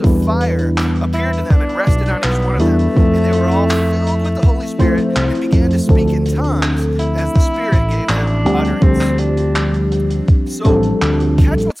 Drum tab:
HH |xxxxxxxxxxxxxxxx|xxxxxxxxxxxxxxxx|xxxxxxxxxxxxxxxx|xxxxxxxxxxxxxxxx|
CP |----x-------x---|----x-------x---|----x-------x---|-x--x-------x---|
BD |o-------o-o-----|o-------o-o---o-|o-------o-o-----|o-------o-o---o-|